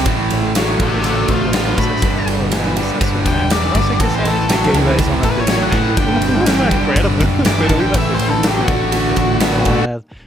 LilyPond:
<<
  \new Staff \with { instrumentName = "Lead electric guitar" } { \time 4/4 \key a \mixolydian \tempo 4 = 122 r4. <c'' e''>8 <c'' e''>8 <c'' a''>8 <c'' a''>8 b''8~ | b''8 r2 g''8 d''4 | a'16 c''16 a'4 r4 b'16 cis''8 fis''8. | g''2 r4 \tuplet 3/2 { d'''8 a''8 g''8 } |
\tuplet 3/2 { e''8 c''8 a'8 g'8 fis'4~ } fis'2 | }
  \new Staff \with { instrumentName = "Steel-string acoustic guitar" } { \time 4/4 \key a \mixolydian <a, e a cis' e' a'>8 <a cis' e' a'>8 <a cis' e' a'>8 <a d' fis' a'>8 <a, d a d' fis' a'>8 <a d' fis' a'>8 <a d' fis' a'>8 <a d' fis' a'>8 | <g d' g' b'>8 <d' g' b'>8 <g d' g' b'>8 <d' g' b'>8 <g d' g' b'>8 <d' g' b'>8 <g g' b'>8 <d' g' b'>8 | <a, e a cis' e' a'>8 <a cis' e' a'>8 <a cis' e' a'>8 <a cis' e' a'>8 <a, e a cis' e' a'>8 <a cis' e' a'>8 <a cis' e' a'>8 <a cis' e' a'>8 | <g d' g' b'>8 <d' g' b'>8 <g d' g' b'>8 <d' g' b'>8 <g d' g' b'>8 <d' g' b'>8 <g d' g' b'>8 <d' g' b'>8 |
<a, e a cis' e' a'>8 <a cis' e' a'>8 <a cis' e' a'>8 <a d' fis' a'>8 <a, d a d' fis' a'>8 <a d' fis' a'>8 <a d' fis' a'>8 <a d' fis' a'>8 | }
  \new Staff \with { instrumentName = "Overdriven electric guitar" } { \clef bass \time 4/4 \key a \mixolydian <a, e>4 <a, fis>8 <d a>8 <d a>4 <d b>8 <d a>8 | <g, d>4 <g, e>8 <g, d>8 <g, d>4 <g, e>8 <g, d>8 | <a, e>4 <a, fis>8 <a, e>8 <a, e>4 <a, fis>8 <a, e>8 | <g, d>4 <g, e>8 <g, d>8 <g, d>4 <g, e>8 <g, d>8 |
<a, e>4 <a, fis>8 <d a>8 <d a>4 <d b>8 <d a>8 | }
  \new Staff \with { instrumentName = "Overdriven electric guitar" } { \clef bass \time 4/4 \key a \mixolydian <a, e>4 <a, fis>8 <d a>8 <d a>4 <d b>8 <d a>8 | <g, d>4 <g, e>8 <g, d>8 <g, d>4 <g, e>8 <g, d>8 | <a, e>4 <a, fis>8 <a, e>8 <a, e>4 <a, fis>8 <a, e>8 | <g, d>4 <g, e>8 <g, d>8 <g, d>4 <g, e>8 <g, d>8 |
<a, e>4 <a, fis>8 <d a>8 <d a>4 <d b>8 <d a>8 | }
  \new Staff \with { instrumentName = "Picked electric bass" } { \clef bass \time 4/4 \key a \mixolydian a,,8 a,,4 a,,4 a,,4 a,8 | g,,2 g,,8 e,,4 g,,8 | a,,8 a,,4 cis,4 a,,4 a,8 | g,,2 g,,8 fis,,8 g,,8 a,,8 |
a,,8 a,,4 a,,4 a,,4 a,8 | }
  \new DrumStaff \with { instrumentName = "Drums" } \drummode { \time 4/4 <bd cymr>8 cymr8 <cymr sn>8 <bd cymr>8 cymr8 <bd cymr>8 <cymr sn>8 <bd cymr>8 | <bd cymr>8 cymr8 <cymr sn>8 cymr8 <bd cymr>8 <bd cymr>8 <cymr sn>8 <bd cymr>8 | <bd cymr>8 cymr8 <cymr sn>8 cymr8 <bd cymr>8 <bd cymr>8 <cymr sn>8 <bd cymr>8 | <bd cymr>8 cymr8 <cymr sn>8 <bd cymr>8 <bd cymr>8 <bd cymr>8 <cymr sn>8 <bd cymr>8 |
<bd cymr>8 cymr8 <cymr sn>8 <bd cymr>8 cymr8 <bd cymr>8 <cymr sn>8 <bd cymr>8 | }
>>